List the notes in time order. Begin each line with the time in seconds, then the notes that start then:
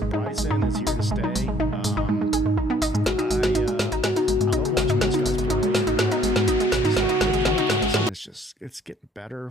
Already playing: B2 F#3 D#4 G#4
0.02 G#1 G#3
0.14 G#2 D#4
0.26 G#3
0.38 G#1 G#3, open hi-hat
0.51 G#2 D#4
0.62 G#1 G#3
0.75 G#3
0.87 G#1 D#4, open hi-hat
0.99 G#2 G#3
1.11 G#1 G#3
1.24 D#4
1.35 G#1 G#3, open hi-hat
1.48 G#1 G#3
1.60 G#1 D#4
1.73 G#3
1.84 G#2 G#3, open hi-hat
1.97 G#1 D#4
2.08 G#2 G#3 D#4
2.21 G#3
2.33 G#1 G#4, open hi-hat
2.46 G#2 G#3
2.57 G#1 D#4
2.70 B3
2.82 G#1 D#4, open hi-hat
2.94 G#2 G#3
3.06 G#1 C#3 G#3 B3 F#4, snare, closed hi-hat, riser
3.19 D#4, closed hi-hat
3.30 G#1 G#3, open hi-hat
3.43 G#1 G#3, snare, closed hi-hat
3.55 G#1 D#4, closed hi-hat
3.68 G#3, closed hi-hat
3.79 G#2 G#3, snare, open hi-hat
3.92 G#1 D#4, closed hi-hat
4.04 G#2 G#3 F#4, snare, closed hi-hat
4.16 D#4, closed hi-hat
4.28 G#1 G#3, open hi-hat
4.41 G#2 G#3, closed hi-hat
4.52 G#1 D#4, closed hi-hat
4.65 G#3, closed hi-hat
4.77 G#1 G#3, snare, open hi-hat
4.89 G#2 D#4, closed hi-hat
5.01 G#1 G#3 F#4, snare, closed hi-hat
5.14 D#4, closed hi-hat
5.26 G#1 G#3, open hi-hat
5.38 G#1 G#3, closed hi-hat
5.50 G#1 D#4, closed hi-hat
5.63 G#3, closed hi-hat
5.74 G#2 G#3, snare, open hi-hat
5.87 G#1 D#4, closed hi-hat
5.99 G#2 G#3 F#4, snare, closed hi-hat
6.12 D#4, closed hi-hat
6.23 G#1 G#3, open hi-hat
6.36 G#2 G#3, snare, closed hi-hat
6.48 G#1 D#4, closed hi-hat
6.60 G#3, closed hi-hat
6.72 G#1 G#3, snare, open hi-hat
6.85 G#2 D#4, closed hi-hat
6.96 G#1 G#3 A3 F#4, snare, closed hi-hat
7.09 D#4, closed hi-hat
7.21 G#1 G#3, snare, open hi-hat
7.33 G#1 G#3, closed hi-hat
7.45 G#1 G#3 F#4, snare, closed hi-hat
7.58 D#4, closed hi-hat
7.70 G#2 G#3, snare, open hi-hat
7.82 G#1 G#3, closed hi-hat
7.94 G#2 G#3 F#4, snare, closed hi-hat